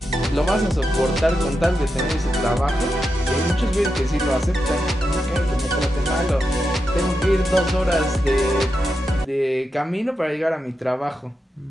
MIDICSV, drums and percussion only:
0, 0, Header, 1, 2, 480
1, 0, Start_track
1, 0, Key_signature, 2, "minor"
1, 0, Tempo, 465116
1, 1690, Time_signature, 4, 2, 24, 8
1, 9546, End_track
2, 0, Start_track
2, 0, Title_t, "Drums"
2, 10, Note_on_c, 9, 46, 96
2, 16, Note_on_c, 9, 82, 84
2, 113, Note_off_c, 9, 46, 0
2, 119, Note_off_c, 9, 82, 0
2, 130, Note_on_c, 9, 42, 53
2, 136, Note_on_c, 9, 82, 35
2, 233, Note_off_c, 9, 42, 0
2, 239, Note_off_c, 9, 82, 0
2, 249, Note_on_c, 9, 39, 115
2, 250, Note_on_c, 9, 36, 116
2, 250, Note_on_c, 9, 42, 80
2, 256, Note_on_c, 9, 82, 46
2, 352, Note_off_c, 9, 39, 0
2, 353, Note_off_c, 9, 42, 0
2, 354, Note_off_c, 9, 36, 0
2, 360, Note_off_c, 9, 82, 0
2, 370, Note_on_c, 9, 42, 37
2, 376, Note_on_c, 9, 82, 24
2, 473, Note_off_c, 9, 42, 0
2, 479, Note_off_c, 9, 82, 0
2, 490, Note_on_c, 9, 46, 88
2, 496, Note_on_c, 9, 82, 86
2, 593, Note_off_c, 9, 46, 0
2, 599, Note_off_c, 9, 82, 0
2, 610, Note_on_c, 9, 42, 55
2, 617, Note_on_c, 9, 82, 37
2, 714, Note_off_c, 9, 42, 0
2, 720, Note_off_c, 9, 82, 0
2, 730, Note_on_c, 9, 36, 115
2, 730, Note_on_c, 9, 42, 84
2, 737, Note_on_c, 9, 82, 48
2, 834, Note_off_c, 9, 36, 0
2, 834, Note_off_c, 9, 42, 0
2, 840, Note_off_c, 9, 82, 0
2, 856, Note_on_c, 9, 82, 24
2, 959, Note_off_c, 9, 82, 0
2, 970, Note_on_c, 9, 46, 101
2, 976, Note_on_c, 9, 82, 84
2, 1073, Note_off_c, 9, 46, 0
2, 1080, Note_off_c, 9, 82, 0
2, 1090, Note_on_c, 9, 42, 57
2, 1097, Note_on_c, 9, 82, 35
2, 1194, Note_off_c, 9, 42, 0
2, 1200, Note_off_c, 9, 82, 0
2, 1209, Note_on_c, 9, 39, 117
2, 1210, Note_on_c, 9, 36, 112
2, 1210, Note_on_c, 9, 42, 82
2, 1216, Note_on_c, 9, 82, 49
2, 1312, Note_off_c, 9, 39, 0
2, 1313, Note_off_c, 9, 36, 0
2, 1313, Note_off_c, 9, 42, 0
2, 1320, Note_off_c, 9, 82, 0
2, 1337, Note_on_c, 9, 82, 24
2, 1440, Note_off_c, 9, 82, 0
2, 1450, Note_on_c, 9, 46, 91
2, 1456, Note_on_c, 9, 82, 86
2, 1553, Note_off_c, 9, 46, 0
2, 1560, Note_off_c, 9, 82, 0
2, 1570, Note_on_c, 9, 42, 56
2, 1577, Note_on_c, 9, 82, 35
2, 1674, Note_off_c, 9, 42, 0
2, 1680, Note_off_c, 9, 82, 0
2, 1690, Note_on_c, 9, 36, 113
2, 1690, Note_on_c, 9, 42, 84
2, 1697, Note_on_c, 9, 82, 46
2, 1793, Note_off_c, 9, 36, 0
2, 1794, Note_off_c, 9, 42, 0
2, 1800, Note_off_c, 9, 82, 0
2, 1810, Note_on_c, 9, 42, 40
2, 1816, Note_on_c, 9, 82, 24
2, 1913, Note_off_c, 9, 42, 0
2, 1920, Note_off_c, 9, 82, 0
2, 1931, Note_on_c, 9, 46, 103
2, 1937, Note_on_c, 9, 82, 81
2, 2034, Note_off_c, 9, 46, 0
2, 2040, Note_off_c, 9, 82, 0
2, 2051, Note_on_c, 9, 42, 54
2, 2057, Note_on_c, 9, 82, 34
2, 2154, Note_off_c, 9, 42, 0
2, 2160, Note_off_c, 9, 82, 0
2, 2169, Note_on_c, 9, 39, 119
2, 2170, Note_on_c, 9, 36, 112
2, 2171, Note_on_c, 9, 42, 81
2, 2177, Note_on_c, 9, 82, 46
2, 2273, Note_off_c, 9, 36, 0
2, 2273, Note_off_c, 9, 39, 0
2, 2274, Note_off_c, 9, 42, 0
2, 2280, Note_off_c, 9, 82, 0
2, 2290, Note_on_c, 9, 42, 39
2, 2297, Note_on_c, 9, 82, 23
2, 2394, Note_off_c, 9, 42, 0
2, 2400, Note_off_c, 9, 82, 0
2, 2410, Note_on_c, 9, 46, 92
2, 2417, Note_on_c, 9, 82, 82
2, 2514, Note_off_c, 9, 46, 0
2, 2520, Note_off_c, 9, 82, 0
2, 2531, Note_on_c, 9, 42, 57
2, 2537, Note_on_c, 9, 82, 36
2, 2634, Note_off_c, 9, 42, 0
2, 2640, Note_off_c, 9, 82, 0
2, 2650, Note_on_c, 9, 36, 113
2, 2651, Note_on_c, 9, 42, 86
2, 2657, Note_on_c, 9, 82, 47
2, 2753, Note_off_c, 9, 36, 0
2, 2754, Note_off_c, 9, 42, 0
2, 2760, Note_off_c, 9, 82, 0
2, 2771, Note_on_c, 9, 42, 41
2, 2777, Note_on_c, 9, 82, 24
2, 2874, Note_off_c, 9, 42, 0
2, 2880, Note_off_c, 9, 82, 0
2, 2891, Note_on_c, 9, 46, 105
2, 2897, Note_on_c, 9, 82, 84
2, 2994, Note_off_c, 9, 46, 0
2, 3000, Note_off_c, 9, 82, 0
2, 3011, Note_on_c, 9, 42, 58
2, 3017, Note_on_c, 9, 82, 36
2, 3114, Note_off_c, 9, 42, 0
2, 3120, Note_off_c, 9, 82, 0
2, 3130, Note_on_c, 9, 36, 118
2, 3130, Note_on_c, 9, 39, 121
2, 3131, Note_on_c, 9, 42, 88
2, 3137, Note_on_c, 9, 82, 46
2, 3233, Note_off_c, 9, 36, 0
2, 3233, Note_off_c, 9, 39, 0
2, 3234, Note_off_c, 9, 42, 0
2, 3240, Note_off_c, 9, 82, 0
2, 3251, Note_on_c, 9, 42, 38
2, 3257, Note_on_c, 9, 82, 23
2, 3354, Note_off_c, 9, 42, 0
2, 3360, Note_off_c, 9, 82, 0
2, 3370, Note_on_c, 9, 46, 89
2, 3377, Note_on_c, 9, 82, 85
2, 3474, Note_off_c, 9, 46, 0
2, 3480, Note_off_c, 9, 82, 0
2, 3491, Note_on_c, 9, 42, 56
2, 3497, Note_on_c, 9, 82, 35
2, 3594, Note_off_c, 9, 42, 0
2, 3600, Note_off_c, 9, 82, 0
2, 3610, Note_on_c, 9, 36, 124
2, 3611, Note_on_c, 9, 42, 82
2, 3617, Note_on_c, 9, 82, 45
2, 3713, Note_off_c, 9, 36, 0
2, 3714, Note_off_c, 9, 42, 0
2, 3720, Note_off_c, 9, 82, 0
2, 3730, Note_on_c, 9, 42, 39
2, 3736, Note_on_c, 9, 82, 23
2, 3833, Note_off_c, 9, 42, 0
2, 3840, Note_off_c, 9, 82, 0
2, 3850, Note_on_c, 9, 46, 104
2, 3850, Note_on_c, 9, 51, 75
2, 3856, Note_on_c, 9, 82, 79
2, 3953, Note_off_c, 9, 46, 0
2, 3953, Note_off_c, 9, 51, 0
2, 3960, Note_off_c, 9, 82, 0
2, 3970, Note_on_c, 9, 42, 53
2, 3976, Note_on_c, 9, 82, 33
2, 4073, Note_off_c, 9, 42, 0
2, 4079, Note_off_c, 9, 82, 0
2, 4088, Note_on_c, 9, 39, 124
2, 4090, Note_on_c, 9, 36, 121
2, 4090, Note_on_c, 9, 42, 82
2, 4096, Note_on_c, 9, 82, 43
2, 4192, Note_off_c, 9, 39, 0
2, 4193, Note_off_c, 9, 36, 0
2, 4193, Note_off_c, 9, 42, 0
2, 4199, Note_off_c, 9, 82, 0
2, 4210, Note_on_c, 9, 42, 37
2, 4216, Note_on_c, 9, 82, 23
2, 4313, Note_off_c, 9, 42, 0
2, 4319, Note_off_c, 9, 82, 0
2, 4330, Note_on_c, 9, 46, 93
2, 4330, Note_on_c, 9, 51, 77
2, 4336, Note_on_c, 9, 82, 78
2, 4433, Note_off_c, 9, 46, 0
2, 4433, Note_off_c, 9, 51, 0
2, 4439, Note_off_c, 9, 82, 0
2, 4450, Note_on_c, 9, 42, 57
2, 4456, Note_on_c, 9, 82, 34
2, 4553, Note_off_c, 9, 42, 0
2, 4559, Note_off_c, 9, 82, 0
2, 4569, Note_on_c, 9, 42, 86
2, 4570, Note_on_c, 9, 36, 123
2, 4576, Note_on_c, 9, 82, 46
2, 4673, Note_off_c, 9, 42, 0
2, 4674, Note_off_c, 9, 36, 0
2, 4679, Note_off_c, 9, 82, 0
2, 4696, Note_on_c, 9, 82, 23
2, 4799, Note_off_c, 9, 82, 0
2, 4809, Note_on_c, 9, 46, 108
2, 4809, Note_on_c, 9, 51, 75
2, 4816, Note_on_c, 9, 82, 79
2, 4913, Note_off_c, 9, 46, 0
2, 4913, Note_off_c, 9, 51, 0
2, 4919, Note_off_c, 9, 82, 0
2, 4930, Note_on_c, 9, 42, 56
2, 4936, Note_on_c, 9, 82, 35
2, 5033, Note_off_c, 9, 42, 0
2, 5039, Note_off_c, 9, 82, 0
2, 5048, Note_on_c, 9, 39, 125
2, 5049, Note_on_c, 9, 42, 85
2, 5051, Note_on_c, 9, 36, 121
2, 5056, Note_on_c, 9, 82, 45
2, 5151, Note_off_c, 9, 39, 0
2, 5153, Note_off_c, 9, 42, 0
2, 5154, Note_off_c, 9, 36, 0
2, 5159, Note_off_c, 9, 82, 0
2, 5176, Note_on_c, 9, 82, 22
2, 5279, Note_off_c, 9, 82, 0
2, 5290, Note_on_c, 9, 46, 96
2, 5290, Note_on_c, 9, 51, 76
2, 5296, Note_on_c, 9, 82, 79
2, 5393, Note_off_c, 9, 46, 0
2, 5393, Note_off_c, 9, 51, 0
2, 5399, Note_off_c, 9, 82, 0
2, 5410, Note_on_c, 9, 42, 55
2, 5416, Note_on_c, 9, 82, 33
2, 5513, Note_off_c, 9, 42, 0
2, 5519, Note_off_c, 9, 82, 0
2, 5530, Note_on_c, 9, 42, 81
2, 5531, Note_on_c, 9, 36, 124
2, 5536, Note_on_c, 9, 82, 43
2, 5633, Note_off_c, 9, 42, 0
2, 5634, Note_off_c, 9, 36, 0
2, 5639, Note_off_c, 9, 82, 0
2, 5651, Note_on_c, 9, 42, 38
2, 5657, Note_on_c, 9, 82, 22
2, 5754, Note_off_c, 9, 42, 0
2, 5760, Note_off_c, 9, 82, 0
2, 5771, Note_on_c, 9, 46, 111
2, 5771, Note_on_c, 9, 51, 72
2, 5777, Note_on_c, 9, 82, 75
2, 5874, Note_off_c, 9, 46, 0
2, 5874, Note_off_c, 9, 51, 0
2, 5880, Note_off_c, 9, 82, 0
2, 5891, Note_on_c, 9, 42, 54
2, 5897, Note_on_c, 9, 82, 33
2, 5994, Note_off_c, 9, 42, 0
2, 6000, Note_off_c, 9, 82, 0
2, 6009, Note_on_c, 9, 39, 127
2, 6011, Note_on_c, 9, 36, 125
2, 6011, Note_on_c, 9, 42, 81
2, 6017, Note_on_c, 9, 82, 43
2, 6113, Note_off_c, 9, 39, 0
2, 6114, Note_off_c, 9, 36, 0
2, 6114, Note_off_c, 9, 42, 0
2, 6120, Note_off_c, 9, 82, 0
2, 6131, Note_on_c, 9, 42, 37
2, 6137, Note_on_c, 9, 82, 22
2, 6234, Note_off_c, 9, 42, 0
2, 6240, Note_off_c, 9, 82, 0
2, 6251, Note_on_c, 9, 46, 97
2, 6251, Note_on_c, 9, 51, 78
2, 6257, Note_on_c, 9, 82, 79
2, 6354, Note_off_c, 9, 46, 0
2, 6354, Note_off_c, 9, 51, 0
2, 6360, Note_off_c, 9, 82, 0
2, 6371, Note_on_c, 9, 42, 57
2, 6377, Note_on_c, 9, 82, 33
2, 6474, Note_off_c, 9, 42, 0
2, 6480, Note_off_c, 9, 82, 0
2, 6491, Note_on_c, 9, 36, 125
2, 6491, Note_on_c, 9, 42, 83
2, 6497, Note_on_c, 9, 82, 42
2, 6594, Note_off_c, 9, 36, 0
2, 6594, Note_off_c, 9, 42, 0
2, 6600, Note_off_c, 9, 82, 0
2, 6617, Note_on_c, 9, 82, 22
2, 6720, Note_off_c, 9, 82, 0
2, 6731, Note_on_c, 9, 46, 112
2, 6731, Note_on_c, 9, 51, 78
2, 6737, Note_on_c, 9, 82, 78
2, 6834, Note_off_c, 9, 46, 0
2, 6834, Note_off_c, 9, 51, 0
2, 6840, Note_off_c, 9, 82, 0
2, 6851, Note_on_c, 9, 42, 54
2, 6857, Note_on_c, 9, 82, 33
2, 6954, Note_off_c, 9, 42, 0
2, 6960, Note_off_c, 9, 82, 0
2, 6969, Note_on_c, 9, 39, 127
2, 6970, Note_on_c, 9, 42, 83
2, 6971, Note_on_c, 9, 36, 122
2, 6976, Note_on_c, 9, 82, 44
2, 7072, Note_off_c, 9, 39, 0
2, 7073, Note_off_c, 9, 42, 0
2, 7074, Note_off_c, 9, 36, 0
2, 7080, Note_off_c, 9, 82, 0
2, 7096, Note_on_c, 9, 82, 22
2, 7199, Note_off_c, 9, 82, 0
2, 7210, Note_on_c, 9, 46, 100
2, 7210, Note_on_c, 9, 51, 77
2, 7216, Note_on_c, 9, 82, 76
2, 7313, Note_off_c, 9, 46, 0
2, 7313, Note_off_c, 9, 51, 0
2, 7319, Note_off_c, 9, 82, 0
2, 7330, Note_on_c, 9, 42, 55
2, 7336, Note_on_c, 9, 82, 33
2, 7434, Note_off_c, 9, 42, 0
2, 7440, Note_off_c, 9, 82, 0
2, 7450, Note_on_c, 9, 42, 78
2, 7451, Note_on_c, 9, 36, 126
2, 7456, Note_on_c, 9, 82, 42
2, 7553, Note_off_c, 9, 42, 0
2, 7554, Note_off_c, 9, 36, 0
2, 7559, Note_off_c, 9, 82, 0
2, 7571, Note_on_c, 9, 42, 37
2, 7577, Note_on_c, 9, 82, 21
2, 7674, Note_off_c, 9, 42, 0
2, 7680, Note_off_c, 9, 82, 0
2, 7690, Note_on_c, 9, 46, 109
2, 7690, Note_on_c, 9, 51, 77
2, 7696, Note_on_c, 9, 82, 74
2, 7793, Note_off_c, 9, 46, 0
2, 7793, Note_off_c, 9, 51, 0
2, 7800, Note_off_c, 9, 82, 0
2, 7810, Note_on_c, 9, 42, 52
2, 7816, Note_on_c, 9, 82, 31
2, 7913, Note_off_c, 9, 42, 0
2, 7919, Note_off_c, 9, 82, 0
2, 7928, Note_on_c, 9, 39, 120
2, 7930, Note_on_c, 9, 42, 75
2, 7931, Note_on_c, 9, 36, 127
2, 7936, Note_on_c, 9, 82, 41
2, 8032, Note_off_c, 9, 39, 0
2, 8033, Note_off_c, 9, 42, 0
2, 8034, Note_off_c, 9, 36, 0
2, 8039, Note_off_c, 9, 82, 0
2, 8050, Note_on_c, 9, 42, 36
2, 8056, Note_on_c, 9, 82, 22
2, 8153, Note_off_c, 9, 42, 0
2, 8159, Note_off_c, 9, 82, 0
2, 8170, Note_on_c, 9, 46, 96
2, 8170, Note_on_c, 9, 51, 80
2, 8176, Note_on_c, 9, 82, 75
2, 8273, Note_off_c, 9, 46, 0
2, 8273, Note_off_c, 9, 51, 0
2, 8279, Note_off_c, 9, 82, 0
2, 8290, Note_on_c, 9, 42, 52
2, 8296, Note_on_c, 9, 82, 33
2, 8393, Note_off_c, 9, 42, 0
2, 8399, Note_off_c, 9, 82, 0
2, 8410, Note_on_c, 9, 36, 123
2, 8410, Note_on_c, 9, 42, 78
2, 8416, Note_on_c, 9, 82, 43
2, 8513, Note_off_c, 9, 42, 0
2, 8514, Note_off_c, 9, 36, 0
2, 8519, Note_off_c, 9, 82, 0
2, 8536, Note_on_c, 9, 82, 22
2, 8639, Note_off_c, 9, 82, 0
2, 8650, Note_on_c, 9, 46, 111
2, 8650, Note_on_c, 9, 51, 76
2, 8656, Note_on_c, 9, 82, 77
2, 8753, Note_off_c, 9, 46, 0
2, 8753, Note_off_c, 9, 51, 0
2, 8759, Note_off_c, 9, 82, 0
2, 8770, Note_on_c, 9, 42, 53
2, 8776, Note_on_c, 9, 82, 33
2, 8873, Note_off_c, 9, 42, 0
2, 8879, Note_off_c, 9, 82, 0
2, 8888, Note_on_c, 9, 39, 125
2, 8890, Note_on_c, 9, 36, 126
2, 8890, Note_on_c, 9, 42, 81
2, 8896, Note_on_c, 9, 82, 43
2, 8992, Note_off_c, 9, 39, 0
2, 8993, Note_off_c, 9, 36, 0
2, 8993, Note_off_c, 9, 42, 0
2, 8999, Note_off_c, 9, 82, 0
2, 9016, Note_on_c, 9, 82, 22
2, 9119, Note_off_c, 9, 82, 0
2, 9130, Note_on_c, 9, 46, 101
2, 9130, Note_on_c, 9, 51, 80
2, 9136, Note_on_c, 9, 82, 77
2, 9233, Note_off_c, 9, 46, 0
2, 9233, Note_off_c, 9, 51, 0
2, 9239, Note_off_c, 9, 82, 0
2, 9250, Note_on_c, 9, 42, 51
2, 9256, Note_on_c, 9, 82, 33
2, 9353, Note_off_c, 9, 42, 0
2, 9360, Note_off_c, 9, 82, 0
2, 9370, Note_on_c, 9, 36, 123
2, 9370, Note_on_c, 9, 42, 77
2, 9376, Note_on_c, 9, 82, 43
2, 9473, Note_off_c, 9, 36, 0
2, 9473, Note_off_c, 9, 42, 0
2, 9479, Note_off_c, 9, 82, 0
2, 9490, Note_on_c, 9, 42, 36
2, 9496, Note_on_c, 9, 82, 22
2, 9546, Note_off_c, 9, 42, 0
2, 9546, Note_off_c, 9, 82, 0
2, 9546, End_track
0, 0, End_of_file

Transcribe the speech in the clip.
lo vas a soportar con tal de tener ese trabajo. Y hay muchos güeyes que sí lo aceptan. De Ujú. que, "Ay, que me trate mal o tengo que ir dos horas de, de camino para llegar a mi trabajo.